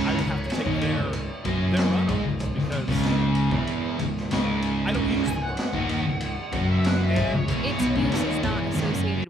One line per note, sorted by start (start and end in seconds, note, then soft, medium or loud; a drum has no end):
0.00 0.16 C#1 loud
0.00 0.16 C#2 medium
0.00 0.16 C#3 medium
0.00 1.11 C#5 loud
0.05 snare soft
0.17 0.48 C#1 medium
0.17 0.43 C#2 medium
0.17 ride medium
0.50 snare loud
0.50 ride loud
0.65 0.95 D#1 medium
0.65 0.96 D#2 medium
0.65 0.96 D#3 loud
0.65 kick loud
0.81 ride medium
0.97 1.27 C#1 medium
0.97 1.23 C#2 medium
1.13 ride loud
1.45 2.04 F#1 medium
1.45 2.07 F#2 medium
1.45 2.08 F#3 medium
1.45 kick loud
1.45 ride medium
1.77 snare loud
1.77 ride loud
2.08 2.23 G#1 medium
2.08 2.23 G#2 medium
2.08 2.23 G#3 medium
2.08 kick loud
2.08 ride medium
2.24 2.54 C#1 medium
2.24 2.50 C#2 medium
2.40 kick loud
2.40 ride loud
2.56 2.71 C#1 medium
2.56 2.72 C#2 medium
2.56 snare soft
2.72 muted overdriven electric guitar stroke medium
2.72 muted picked electric bass stroke soft
2.72 muted distorted electric guitar stroke medium
2.72 ride medium
2.88 3.48 C#1 medium
2.88 3.51 C#2 loud
2.88 3.51 C#3 loud
2.88 kick loud
3.03 snare loud
3.03 ride medium
3.35 ride medium
3.51 3.96 E1 loud
3.51 3.98 E2 medium
3.51 3.99 E3 medium
3.51 kick loud
3.67 ride medium
3.99 4.28 C#1 medium
3.99 4.25 C#2 medium
3.99 ride medium
4.17 snare soft
4.30 4.90 C#1 medium
4.30 4.93 C#2 loud
4.30 4.93 C#3 loud
4.30 snare loud
4.30 ride loud
4.62 ride medium
4.94 5.24 C#1 loud
4.94 5.25 C#2 medium
4.94 5.25 C#3 loud
4.94 kick loud
4.94 ride medium
5.12 snare soft
5.26 5.56 C#1 medium
5.26 5.51 C#2 medium
5.26 5.42 G#5 loud
5.26 ride medium
5.43 6.65 F#5 loud
5.57 snare loud
5.57 ride medium
5.73 6.03 D#1 medium
5.73 6.04 D#2 medium
5.73 6.04 D#3 loud
5.73 kick loud
5.89 ride medium
6.05 6.35 C#1 medium
6.05 6.31 C#2 medium
6.20 ride loud
6.52 7.12 F#1 loud
6.52 7.15 F#2 loud
6.52 7.15 F#3 loud
6.52 kick loud
6.52 ride medium
6.72 6.86 E5 medium
6.84 7.03 F#5 medium
6.84 snare loud
6.84 ride loud
7.03 7.32 E5 loud
7.16 7.31 G#1 medium
7.16 7.31 G#2 loud
7.16 7.31 G#3 loud
7.16 kick loud
7.16 ride medium
7.31 7.47 C#1 medium
7.31 7.47 C#2 medium
7.31 7.49 C#5 medium
7.48 7.77 E1 loud
7.48 7.79 E2 medium
7.48 7.79 E3 medium
7.48 8.72 C#5 loud
7.48 kick loud
7.48 ride loud
7.66 snare soft
7.79 7.94 B1 medium
7.79 7.94 B2 medium
7.79 7.95 B3 loud
7.79 ride medium
7.96 8.10 C#1 loud
7.96 8.11 C#2 loud
7.96 8.11 C#3 loud
7.96 kick loud
8.12 8.41 D#1 medium
8.12 8.42 D#2 loud
8.12 8.43 D#3 loud
8.12 snare loud
8.12 ride loud
8.43 8.73 E1 loud
8.43 8.73 E2 loud
8.43 8.73 E3 loud
8.43 kick loud
8.43 ride medium
8.73 8.90 D#1 loud
8.73 8.89 D#2 medium
8.73 8.89 D#3 loud
8.77 snare medium
8.90 9.25 F#1 medium
8.90 9.25 F#2 medium
8.90 9.25 F#3 loud
8.90 high tom medium